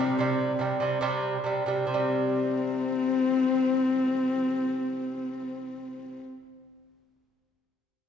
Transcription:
0.00 0.15 C3 medium
0.00 0.16 G3 medium
0.00 0.99 C4 medium
0.19 0.52 C3 medium
0.19 0.52 G3 loud
0.59 0.76 C3 medium
0.59 0.77 G3 loud
0.80 0.97 C3 medium
0.80 0.98 G3 medium
1.01 1.36 C3 loud
1.01 1.37 G3 loud
1.44 1.62 C3 medium
1.44 1.63 G3 medium
1.66 1.84 C3 medium
1.66 1.85 G3 medium
1.87 6.17 C3 medium
1.87 6.20 C4 medium
1.94 6.24 G3 medium

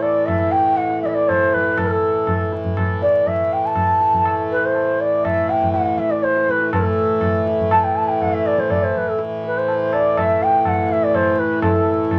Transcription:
0.00 6.72 A2 medium
0.00 6.71 E3 medium
0.00 0.27 D5 loud
0.00 tabla na medium
0.26 0.53 E5 loud
0.26 tabla na medium
0.26 tabla ge medium
0.52 0.78 G5 loud
0.52 tabla te medium
0.77 1.02 F#5 loud
0.77 tabla te medium
0.90 tabla te medium
1.02 1.10 D5 medium
1.02 1.06 E5 medium
1.02 tabla ke medium
1.09 1.16 E5 medium
1.14 1.30 D5 medium
1.14 tabla te medium
1.28 1.55 C5 loud
1.28 tabla na medium
1.28 tabla ge medium
1.54 1.81 B4 medium
1.54 tabla ge medium
1.78 2.53 A4 medium
1.78 tabla na loud
1.78 tabla ge loud
2.27 tabla na medium
2.27 tabla ge medium
2.53 tabla te medium
2.64 tabla ge medium
2.77 tabla na medium
2.77 tabla ge medium
3.02 3.29 D5 loud
3.02 tabla te medium
3.25 3.54 E5 medium
3.25 tabla tin medium
3.25 tabla ge medium
3.53 3.67 G5 medium
3.66 4.39 A5 loud
3.76 tabla na medium
3.76 tabla ge medium
4.01 tabla te medium
4.13 tabla ge medium
4.25 tabla na medium
4.51 4.67 B4 medium
4.65 5.02 C5 medium
4.75 tabla tin medium
5.01 5.26 D5 medium
5.25 5.51 E5 loud
5.25 tabla na medium
5.25 tabla ge medium
5.49 5.72 G5 loud
5.49 tabla te medium
5.62 tabla ge medium
5.73 6.00 F#5 medium
5.73 tabla te medium
5.86 tabla te medium
5.98 6.12 E5 medium
5.98 tabla ke medium
6.11 6.25 D5 medium
6.11 tabla te medium
6.23 6.52 C5 loud
6.23 tabla te medium
6.37 tabla te medium
6.49 6.73 B4 medium
6.49 tabla ke medium
6.60 tabla te medium
6.72 12.19 A2 medium
6.72 12.19 E3 medium
6.72 7.43 A4 medium
6.72 tabla na loud
6.72 tabla ge loud
7.21 tabla na medium
7.21 tabla ge medium
7.47 tabla te medium
7.60 tabla ge medium
7.71 7.81 A5 loud
7.71 tabla na loud
7.71 tabla ge medium
7.81 7.98 G5 loud
7.81 7.85 A5 medium
7.96 8.10 A5 loud
8.08 8.23 G5 loud
8.21 8.35 F#5 loud
8.21 tabla tin medium
8.21 tabla ge medium
8.34 8.48 E5 medium
8.46 8.61 D5 medium
8.46 tabla na medium
8.58 8.72 C5 medium
8.58 tabla ke medium
8.70 8.85 D5 medium
8.70 tabla na medium
8.70 tabla ge medium
8.83 8.99 C5 medium
8.95 9.10 B4 medium
8.95 tabla ge medium
9.09 9.20 A4 medium
9.19 tabla te medium
9.44 9.59 B4 medium
9.44 tabla te medium
9.58 9.95 C5 medium
9.68 tabla tin medium
9.93 10.20 D5 loud
9.93 tabla na medium
10.17 10.45 E5 loud
10.17 tabla na loud
10.17 tabla ge medium
10.42 10.69 G5 loud
10.42 tabla te medium
10.65 10.94 F#5 loud
10.65 tabla na medium
10.65 tabla ge medium
10.90 11.05 E5 loud
10.90 tabla te medium
11.04 11.17 D5 medium
11.15 11.41 C5 loud
11.15 tabla na medium
11.15 tabla ge medium
11.39 11.62 B4 medium
11.39 tabla te medium
11.62 12.19 A4 medium
11.62 tabla na loud
11.62 tabla ge loud
12.11 tabla na medium
12.11 tabla ge medium

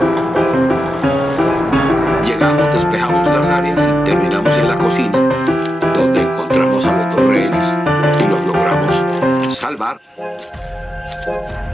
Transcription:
0.02 0.30 E3 medium
0.02 0.30 E4 medium
0.02 0.30 G4 medium
0.36 0.50 E3 medium
0.36 0.50 E4 medium
0.36 0.50 G4 medium
0.53 0.67 C3 medium
0.53 0.67 C4 medium
0.53 0.67 C5 medium
0.70 0.98 E3 medium
0.70 0.98 E4 medium
0.70 0.98 G4 medium
1.03 1.32 C#3 medium
1.03 1.32 C#4 medium
1.03 1.32 C#5 medium
1.38 1.66 E3 medium
1.38 1.66 E4 medium
1.38 1.66 G4 medium
1.72 1.86 C#3 medium
1.72 1.87 C#4 medium
1.72 1.87 C#5 medium
1.89 2.03 E3 medium
1.89 2.03 E4 medium
1.89 2.03 G4 medium
2.07 2.34 E3 medium
2.07 2.35 E4 medium
2.07 2.35 G4 medium
2.41 2.54 D3 medium
2.41 2.55 D4 medium
2.41 2.55 D5 medium
2.58 2.72 D3 medium
2.58 2.72 D4 medium
2.58 2.72 D5 medium
2.75 3.03 F3 medium
2.75 3.03 F4 medium
2.75 3.03 A4 medium
3.09 3.23 F3 medium
3.09 3.23 F4 medium
3.09 3.23 A4 medium
3.26 3.40 D3 medium
3.26 3.40 D4 medium
3.26 3.40 D5 medium
3.43 3.71 F3 medium
3.43 3.71 F4 medium
3.43 3.71 A4 medium
3.76 4.05 D3 medium
3.76 4.05 D4 medium
3.76 4.05 D5 medium
4.10 4.39 F3 medium
4.10 4.39 F4 medium
4.10 4.39 G4 medium
4.45 4.59 D3 medium
4.45 4.59 D4 medium
4.45 4.59 D5 medium
4.62 4.76 F3 medium
4.62 4.76 F4 medium
4.62 4.77 G4 medium
4.79 5.07 F3 medium
4.79 5.07 F4 medium
4.79 5.07 G4 medium
5.14 5.27 C3 medium
5.14 5.27 C4 medium
5.14 5.28 C5 medium
5.30 5.44 C3 medium
5.30 5.44 C4 medium
5.30 5.44 C5 medium
5.48 5.75 E3 medium
5.48 5.76 E4 medium
5.48 5.76 G4 medium
5.82 5.96 E3 medium
5.82 5.96 E4 medium
5.82 5.96 G4 medium
5.98 6.12 C3 medium
5.98 6.13 C4 medium
5.98 6.13 C5 medium
6.16 6.44 E3 medium
6.16 6.44 E4 medium
6.16 6.44 G4 medium
6.50 6.78 C3 medium
6.50 6.78 C4 medium
6.50 6.78 C5 medium
6.83 7.11 F3 medium
6.83 7.12 E4 medium
6.83 7.12 F4 medium
7.17 7.31 C3 medium
7.17 7.32 C4 medium
7.17 7.32 C5 medium
7.35 7.49 E3 medium
7.35 7.49 E4 medium
7.35 7.49 F4 medium
7.52 7.80 F3 medium
7.52 7.80 E4 medium
7.52 7.80 F4 medium
7.86 8.00 D3 medium
7.86 8.00 D4 medium
7.86 8.00 D5 medium
8.03 8.17 D3 medium
8.03 8.17 D4 medium
8.03 8.17 D5 medium
8.20 8.48 F3 medium
8.20 8.48 F4 medium
8.20 8.48 G4 medium
8.54 8.68 F3 medium
8.54 8.68 F4 medium
8.54 8.68 G4 medium
8.71 8.85 D3 medium
8.71 8.85 D4 medium
8.71 8.85 D5 medium
8.88 9.16 F3 medium
8.88 9.16 F4 medium
8.88 9.16 G4 medium
9.22 9.50 C3 medium
9.22 9.50 C4 medium
9.22 9.50 C5 medium

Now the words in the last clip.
Llegamos, despejamos las áreas y terminamos en la cocina, donde encontramos a los dos rehenes y los logramos salvar.